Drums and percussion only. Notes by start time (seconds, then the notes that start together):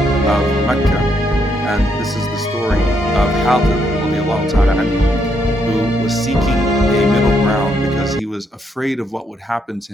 0.85 taiko
1.31 taiko
1.78 taiko
2.71 taiko
3.18 taiko
3.63 taiko
4.54 taiko
5.00 taiko
5.45 taiko
6.35 taiko
6.81 taiko
7.27 taiko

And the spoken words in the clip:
of Mecca and this is the story of Hatib ta'ala anhu, who was seeking a middle ground because he was afraid of what would happen to